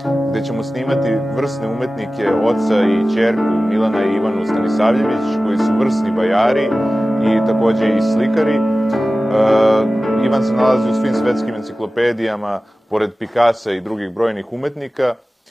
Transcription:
<<
  \new Staff \with { instrumentName = "Felt piano" } { \time 4/4 \key d \minor \tempo 4 = 108 << { r1 | r1 | r2. <e' a'>8 <g' cis''>16 <a' d''>16~ | <a' d''>16 r2. r8. |
r1 | r1 | } \\ { r1 | <a d' f' a'>4 <a d' f' g'>4 <a d' f' a'>4 <a d' f' g'>4 | <a d' f' a'>4 <a d' f' a'>4 <a d' f' a'>4 r4 | <a cis' e' a'>4 <a cis' e' a'>4 <a cis' e' a'>4 <a cis' e' a'>4 |
<a cis' e' g'>4 <a cis' e' g'>4 <a cis' e' a'>4 <a cis' e' a'>4 | <a d' f' a'>8 r2. r8 | } >> }
  \new Staff \with { instrumentName = "Felt piano" } { \clef bass \time 4/4 \key d \minor <cis e cis'>4. <cis e cis'>2~ <cis e cis'>8 | <d, a,>1 | <d, a,>1 | <cis, cis>1 |
<cis, cis>1 | d,8 r2. r8 | }
>>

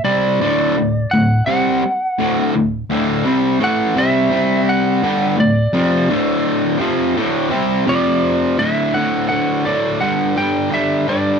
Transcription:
<<
  \new Staff \with { instrumentName = "Lead electric guitar" } { \time 4/4 \key d \mixolydian \tempo 4 = 84 d''4. fis''8 fis''4. r8 | r4 fis''8 e''4 fis''4 d''8~ | d''4. r4. d''4 | e''8 fis''8 fis''8 d''8 fis''8 g''8 e''8 d''8 | }
  \new Staff \with { instrumentName = "Distorted electric guitar" } { \clef bass \time 4/4 \key d \mixolydian <c g c'>8 <d, a, d>8 <d, a,>8 <d, a,>8 <c g c'>8 r8 <d, a, d>8 <d, a,>8 | <d, a, d>8 <c g c'>8 <a, e a>8 <c g c'>8 <c g c'>4 <g, d g>8 <d, a,>8 | <f, c f>8 <d, a, d>4 <f, c f>8 <d, a, d>8 <c g c'>8 <f, c f>4 | <d, a, d>8 <d, a, d>8 <d, a, d>8 <d, a, d>8 <g, d g>8 <g, d g>8 <g, d g>8 <g, d g>8 | }
>>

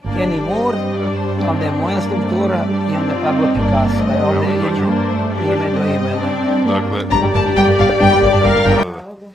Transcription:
<<
  \new Staff \with { instrumentName = "Violin section" } { \time 4/4 \key g \minor \tempo 4 = 136 d''4 ees''4 d''8 c''8 d''8 ees''8 | d''8 d''2.~ d''8 | d''4 ees''4 d''8 c''4. | d''4 ees''4 d''4 d''8 r8 |
bes''8 a''8 g''8 f''8 g''8 d''8 f''8 g''8 | }
  \new Staff \with { instrumentName = "Violin section" } { \time 4/4 \key g \minor << { d'4 c'8 c'8 d'4 d'4~ | d'4 c'4 d'4 f'8 ees'8 | d'4 c'4 d'4 d'4 | d'4 c'4 d'4 d'8 r8 |
d''1 | } \\ { r1 | r1 | r1 | r1 |
d'16 g16 bes16 d'16 g16 bes16 d'16 r16 d'16 g16 bes16 d'16 g16 bes16 d'16 g16 | } >> }
  \new Staff \with { instrumentName = "Viola section" } { \time 4/4 \key g \minor bes8 g2~ g8 c'4 | bes4 a4 g8 c'4. | bes4 a8 g4. bes8 a8 | g2 c'4 bes8 r8 |
g'2. bes'4 | }
  \new Staff \with { instrumentName = "Cello section" } { \clef bass \time 4/4 \key g \minor g,1~ | g,1 | g,1~ | g,2.~ g,8 r8 |
g,16 g,16 g,16 g,16 g,16 g,16 g,16 r16 g,16 g,16 g,16 g,16 g,16 g,16 g,16 g,16 | }
  \new Staff \with { instrumentName = "Double bass section" } { \clef bass \time 4/4 \key g \minor g,,4 r2. | r1 | g,,4 r2. | r1 |
g,,16 r16 g,,16 r16 g,,16 r16 g,,16 r16 g,,16 r16 g,,16 r16 g,,16 r16 g,,16 r16 | }
>>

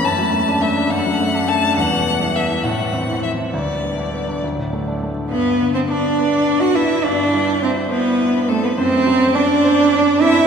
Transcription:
<<
  \new Staff \with { instrumentName = "Violin" } { \time 6/8 \key g \major \tempo 4. = 69 a''4 e''8 fis''4 a''8 | fis''4 e''8 fis''4 e''8 | d''4. r4. | b'8. c''16 d''4~ d''16 fis''16 e''8 |
d''4 c''8 b'4 a'16 b'16 | c''4 d''4. e''8 | }
  \new Staff \with { instrumentName = "Cello" } { \time 6/8 \key g \major a2. | g4. e4. | g4. fis4 r8 | b8. c'16 d'4~ d'16 fis'16 e'8 |
d'4 c'8 b4 a16 b16 | c'4 d'4. e'8 | }
  \new Staff \with { instrumentName = "Grand piano" } { \time 6/8 \key g \major fis,16 fis16 a16 d'16 a16 d'16 fis,16 fis16 a16 d'16 a16 d'16 | e,16 b,16 b16 e'16 b16 e'16 a,16 e16 c'16 e'16 c'16 e'16 | d,16 d16 b16 d'16 b16 d'16 d,16 a,16 a16 d'16 a16 d'16 | g,8 d8 d'8 b'8 d'8 b8 |
g,8 g8 e'8 c''8 e'8 c'8 | fis,8 fis8 d'8 c''8 d'8 c'8 | }
>>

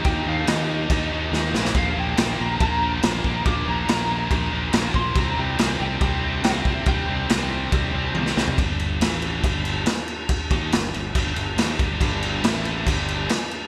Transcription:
<<
  \new Staff \with { instrumentName = "Lead electric guitar" } { \time 4/4 \key g \minor \tempo 4 = 140 g''8 f''8 ees''2~ ees''8 r8 | f''8 g''8 g''8 bes''8 bes''2 | d'''8 bes''8 bes''2~ bes''8 c'''8 | bes''8 g''4 g''4. e''4 |
g''2. r4 | r1 | r1 | r1 | }
  \new Staff \with { instrumentName = "Distorted electric guitar" } { \clef bass \time 4/4 \key g \minor <ees bes ees'>8 <ees bes ees'>8 <ees bes ees'>8 <ees bes ees'>8 <ees bes ees'>8 <ees bes ees'>8 <ees bes ees'>8 <bes, f bes>8 | <bes, f bes>8 <bes, f bes>8 <bes, f bes>8 <bes, f bes>8 <bes, f bes>8 <bes, f bes>8 <bes, f bes>8 <bes, f bes>8 | <bes, f bes>8 <bes, f bes>8 <bes, f bes>8 <bes, f bes>8 <bes, f bes>8 <bes, f bes>8 <bes, f bes>8 <bes, f bes>8 | <c g c'>8 <c g c'>8 <c g c'>8 <c g c'>8 <c g c'>8 <c g c'>8 <c g c'>8 <c g c'>8 |
<c g c'>8 <c g c'>8 <c g c'>8 <c g c'>8 <c g c'>8 <c g c'>8 <c g c'>8 <c g c'>8 | r1 | r1 | <g, d g>4 <a, e a>4 <g, d g>4 r4 | }
  \new Staff \with { instrumentName = "Distorted electric guitar" } { \clef bass \time 4/4 \key g \minor <ees bes ees'>8 <ees bes ees'>8 <ees bes ees'>8 <ees bes ees'>8 <ees bes ees'>8 <ees bes ees'>8 <ees bes ees'>8 <bes, f bes>8 | <bes, f bes>8 <bes, f bes>8 <bes, f bes>8 <bes, f bes>8 <bes, f bes>8 <bes, f bes>8 <bes, f bes>8 <bes, f bes>8 | <bes, f bes>8 <bes, f bes>8 <bes, f bes>8 <bes, f bes>8 <bes, f bes>8 <bes, f bes>8 <bes, f bes>8 <bes, f bes>8 | <c g c'>8 <c g c'>8 <c g c'>8 <c g c'>8 <c g c'>8 <c g c'>8 <c g c'>8 <c g c'>8 |
<c g c'>8 <c g c'>8 <c g c'>8 <c g c'>8 <c g c'>8 <c g c'>8 <c g c'>8 <c g c'>8 | <g, d g>4 <a, e a>4 <g, d g>4 r4 | r8 <ees bes ees'>8 <g, d>8 <g, d>8 <g, d g>8 <g, d>8 <ees bes ees'>8 <g, d g>8 | <g, d g>4 <a, e a>4 <g, d g>4 r4 | }
  \new Staff \with { instrumentName = "Fingered electric bass" } { \clef bass \time 4/4 \key g \minor ees,8 ees,8 ees,4 ees,8 ees,8 ees,8 bes,,8 | bes,,8 bes,,8 bes,,8 bes,,8 bes,,4 bes,,8 bes,,8 | bes,,8 bes,,8 bes,,4 bes,,8 bes,,8 bes,,8 bes,,8 | c,8 c,8 c,8 c,8 c,4 c,8 c,8 |
c,8 c,8 c,4 c,8 c,8 c,8 c,8 | g,,4 a,,4 g,,4 r4 | r8 ees,8 g,,8 g,,8 g,,8 g,,8 ees,8 g,,8 | g,,4 a,,4 g,,4 r4 | }
  \new DrumStaff \with { instrumentName = "Drums" } \drummode { \time 4/4 <cymc bd>4 <cymc sn>4 <cymc bd>4 sn8 sn16 sn16 | <cymc bd>4 <cymc sn>4 <cymc bd>4 <cymc sn>8 bd8 | <cymc bd>4 <cymc sn>4 <cymc bd>4 <cymc sn>8 bd8 | <cymc bd>4 <cymc sn>4 <cymc bd>4 <cymc sn>8 bd8 |
<cymc bd>4 <cymc sn>4 <cymc bd>4 tommh16 sn16 sn16 tomfh16 | <cymc bd>8 cymc8 <cymc sn>8 cymc8 <cymc bd>8 cymc8 <cymc sn>8 cymc8 | <cymc bd>8 <cymc bd>8 <cymc sn>8 cymc8 <cymc bd>8 cymc8 <cymc sn>8 <cymc bd>8 | <cymc bd>8 cymc8 <cymc sn>8 cymc8 <cymc bd>8 cymc8 <cymc sn>8 cymc8 | }
>>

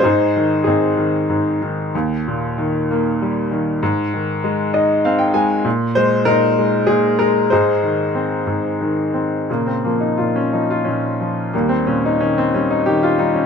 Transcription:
<<
  \new Staff \with { instrumentName = "Upright piano" } { \time 3/4 \key aes \major \tempo 4 = 95 << { c''4 aes'4 r4 | r2. | r4. ees''8 f''16 g''16 aes''8 | r8 c''8 bes'4 aes'8 bes'8 |
c''4 r2 | bes16 c'16 bes16 ees'16 f'16 des'16 ees'16 f'16 des'4 | bes16 c'16 des'16 ees'16 des'16 c'16 des'16 ees'16 g'16 f'16 ees'16 des'16 | } \\ { <ees' aes'>4 <c' ees'>4. r8 | r2. | r2. | r4 ees'4. r8 |
<ees' aes'>4. r4. | des4. r4. | g4. r4. | } >> }
  \new Staff \with { instrumentName = "Upright piano" } { \clef bass \time 3/4 \key aes \major aes,8 ees8 aes,8 ees8 aes,8 ees8 | ees,8 bes,8 ees8 bes8 g8 ees8 | aes,8 ees8 aes8 ees'8 c'8 aes8 | bes,8 aes8 bes,8 aes8 bes,8 aes8 |
aes,8 ees8 c'8 aes,8 ees8 c'8 | bes,8 f8 bes,8 f8 bes,8 f8 | ees,8 bes,8 ees8 g8 ees8 g8 | }
>>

